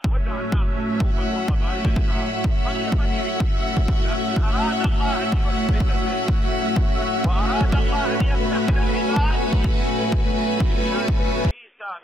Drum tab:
BD |o---o---o---o--o|o---o---o---o--o|o---o---o---o--o|o---o---o---o--o|

BD |o---o---o---o--o|o---o---o---o--o|